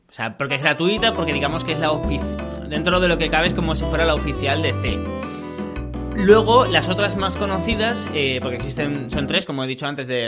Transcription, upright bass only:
0, 0, Header, 1, 2, 480
1, 0, Start_track
1, 0, Key_signature, 1, "minor"
1, 0, Tempo, 354400
1, 1319, Time_signature, 4, 2, 24, 8
1, 12753, End_track
2, 0, Start_track
2, 0, Title_t, "Upright bass"
2, 0, Program_c, 0, 32
2, 1316, Note_on_c, 0, 40, 78
2, 1988, Note_off_c, 0, 40, 0
2, 2035, Note_on_c, 0, 35, 78
2, 2708, Note_off_c, 0, 35, 0
2, 2754, Note_on_c, 0, 38, 74
2, 3881, Note_off_c, 0, 38, 0
2, 3958, Note_on_c, 0, 31, 78
2, 4631, Note_off_c, 0, 31, 0
2, 4674, Note_on_c, 0, 36, 83
2, 5802, Note_off_c, 0, 36, 0
2, 5882, Note_on_c, 0, 43, 83
2, 6553, Note_off_c, 0, 43, 0
2, 6601, Note_on_c, 0, 40, 82
2, 7725, Note_off_c, 0, 40, 0
2, 7801, Note_on_c, 0, 35, 78
2, 8472, Note_off_c, 0, 35, 0
2, 8522, Note_on_c, 0, 33, 77
2, 9644, Note_off_c, 0, 33, 0
2, 9720, Note_on_c, 0, 40, 78
2, 10390, Note_off_c, 0, 40, 0
2, 10442, Note_on_c, 0, 42, 75
2, 11562, Note_off_c, 0, 42, 0
2, 11638, Note_on_c, 0, 35, 79
2, 12307, Note_off_c, 0, 35, 0
2, 12360, Note_on_c, 0, 40, 78
2, 12753, Note_off_c, 0, 40, 0
2, 12753, End_track
0, 0, End_of_file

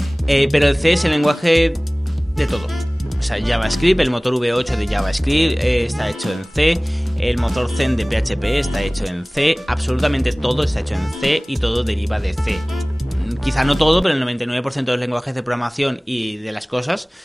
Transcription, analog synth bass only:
0, 0, Header, 1, 2, 480
1, 0, Start_track
1, 0, Key_signature, -1, "minor"
1, 0, Tempo, 625000
1, 475, Time_signature, 4, 2, 24, 8
1, 10772, End_track
2, 0, Start_track
2, 0, Title_t, "Analog synth bass"
2, 0, Program_c, 0, 38
2, 0, Note_on_c, 0, 38, 104
2, 122, Note_off_c, 0, 38, 0
2, 1344, Note_on_c, 0, 38, 99
2, 1801, Note_off_c, 0, 38, 0
2, 1823, Note_on_c, 0, 38, 99
2, 2281, Note_off_c, 0, 38, 0
2, 2633, Note_on_c, 0, 33, 104
2, 2761, Note_off_c, 0, 33, 0
2, 3595, Note_on_c, 0, 36, 102
2, 3722, Note_off_c, 0, 36, 0
2, 3743, Note_on_c, 0, 31, 100
2, 3961, Note_off_c, 0, 31, 0
2, 4076, Note_on_c, 0, 38, 98
2, 4301, Note_off_c, 0, 38, 0
2, 5187, Note_on_c, 0, 38, 94
2, 5643, Note_off_c, 0, 38, 0
2, 5668, Note_on_c, 0, 38, 93
2, 6123, Note_off_c, 0, 38, 0
2, 6477, Note_on_c, 0, 33, 100
2, 6603, Note_off_c, 0, 33, 0
2, 7438, Note_on_c, 0, 38, 103
2, 7803, Note_off_c, 0, 38, 0
2, 9027, Note_on_c, 0, 38, 98
2, 9482, Note_off_c, 0, 38, 0
2, 9504, Note_on_c, 0, 38, 99
2, 9961, Note_off_c, 0, 38, 0
2, 10310, Note_on_c, 0, 33, 98
2, 10440, Note_off_c, 0, 33, 0
2, 10772, End_track
0, 0, End_of_file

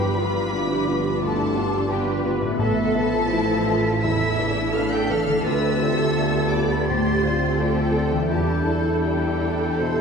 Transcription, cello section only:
0, 0, Header, 1, 2, 480
1, 0, Start_track
1, 0, Key_signature, 0, "minor"
1, 0, Tempo, 688863
1, 1807, Time_signature, 4, 2, 24, 8
1, 2291, Tempo, 715137
1, 6131, Tempo, 765306
1, 6755, End_track
2, 0, Start_track
2, 0, Title_t, "Cello section"
2, 0, Program_c, 0, 48
2, 0, Note_on_c, 0, 67, 74
2, 125, Note_on_c, 0, 65, 70
2, 127, Note_off_c, 0, 67, 0
2, 368, Note_off_c, 0, 65, 0
2, 370, Note_on_c, 0, 64, 69
2, 609, Note_on_c, 0, 62, 62
2, 610, Note_off_c, 0, 64, 0
2, 847, Note_on_c, 0, 64, 69
2, 850, Note_off_c, 0, 62, 0
2, 1088, Note_on_c, 0, 62, 70
2, 1090, Note_off_c, 0, 64, 0
2, 1323, Note_on_c, 0, 71, 78
2, 1328, Note_off_c, 0, 62, 0
2, 1794, Note_off_c, 0, 71, 0
2, 1803, Note_on_c, 0, 69, 86
2, 2279, Note_off_c, 0, 69, 0
2, 2290, Note_on_c, 0, 64, 75
2, 2535, Note_on_c, 0, 65, 71
2, 2536, Note_off_c, 0, 64, 0
2, 2785, Note_off_c, 0, 65, 0
2, 2787, Note_on_c, 0, 64, 75
2, 3259, Note_on_c, 0, 69, 78
2, 3261, Note_off_c, 0, 64, 0
2, 3736, Note_on_c, 0, 71, 82
2, 3738, Note_off_c, 0, 69, 0
2, 3975, Note_on_c, 0, 69, 83
2, 3979, Note_off_c, 0, 71, 0
2, 4688, Note_on_c, 0, 67, 75
2, 4696, Note_off_c, 0, 69, 0
2, 4925, Note_off_c, 0, 67, 0
2, 4930, Note_on_c, 0, 65, 68
2, 5169, Note_on_c, 0, 69, 74
2, 5171, Note_off_c, 0, 65, 0
2, 5650, Note_off_c, 0, 69, 0
2, 5651, Note_on_c, 0, 67, 69
2, 5885, Note_off_c, 0, 67, 0
2, 5888, Note_on_c, 0, 69, 76
2, 6755, Note_off_c, 0, 69, 0
2, 6755, End_track
0, 0, End_of_file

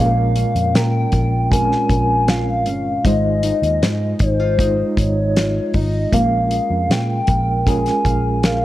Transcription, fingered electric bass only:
0, 0, Header, 1, 2, 480
1, 0, Start_track
1, 0, Tempo, 769231
1, 1904, Time_signature, 4, 2, 24, 8
1, 5396, End_track
2, 0, Start_track
2, 0, Title_t, "Fingered electric bass"
2, 0, Program_c, 0, 33
2, 0, Note_on_c, 0, 34, 96
2, 271, Note_off_c, 0, 34, 0
2, 343, Note_on_c, 0, 41, 91
2, 439, Note_off_c, 0, 41, 0
2, 458, Note_on_c, 0, 46, 91
2, 653, Note_off_c, 0, 46, 0
2, 699, Note_on_c, 0, 34, 89
2, 1085, Note_off_c, 0, 34, 0
2, 1179, Note_on_c, 0, 34, 88
2, 1662, Note_off_c, 0, 34, 0
2, 1662, Note_on_c, 0, 31, 94
2, 1854, Note_off_c, 0, 31, 0
2, 1899, Note_on_c, 0, 32, 87
2, 2189, Note_off_c, 0, 32, 0
2, 2260, Note_on_c, 0, 39, 94
2, 2357, Note_off_c, 0, 39, 0
2, 2381, Note_on_c, 0, 44, 94
2, 2574, Note_off_c, 0, 44, 0
2, 2621, Note_on_c, 0, 32, 87
2, 3006, Note_off_c, 0, 32, 0
2, 3100, Note_on_c, 0, 32, 96
2, 3485, Note_off_c, 0, 32, 0
2, 3582, Note_on_c, 0, 32, 93
2, 3774, Note_off_c, 0, 32, 0
2, 3821, Note_on_c, 0, 34, 102
2, 4110, Note_off_c, 0, 34, 0
2, 4181, Note_on_c, 0, 41, 92
2, 4278, Note_off_c, 0, 41, 0
2, 4298, Note_on_c, 0, 46, 94
2, 4492, Note_off_c, 0, 46, 0
2, 4540, Note_on_c, 0, 34, 94
2, 4925, Note_off_c, 0, 34, 0
2, 5021, Note_on_c, 0, 34, 92
2, 5396, Note_off_c, 0, 34, 0
2, 5396, End_track
0, 0, End_of_file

